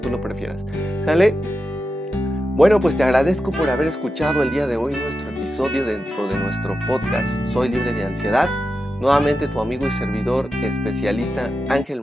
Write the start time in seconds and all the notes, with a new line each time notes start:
0.03 G1 G2
0.73 D3 G3 B3 G4
1.43 D3 G3 B3 G4
2.13 C2 C3
2.82 E3 G3 C4 E4
3.51 E3 G3 C4 E4 A4
4.21 D2 D3 B4
4.91 D3 A3 D4 F#4 A4
5.36 D4 F#4
5.60 D3 A3 D4 F#4
6.06 D4 F#4
6.11 E4
6.30 A1 A2 F#4
6.81 F#4
7.01 B1 D3 A3 D4 F#4
7.06 A4
7.59 G4
7.72 A1 D3 A3 D4 F#4 A4
8.20 A4
8.42 G1 G2 B4
9.11 A1 A2 A4
9.81 B1 B2 G4
10.52 C2 C3 G4
11.20 E3 G3 C4 E4
11.66 C4 E4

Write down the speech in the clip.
tú lo prefieras. ¿Sale? Bueno, pues te agradezco por haber escuchado el día de hoy nuestro episodio dentro de nuestro podcast Soy libre de ansiedad. Nuevamente tu amigo y servidor especialista Ángel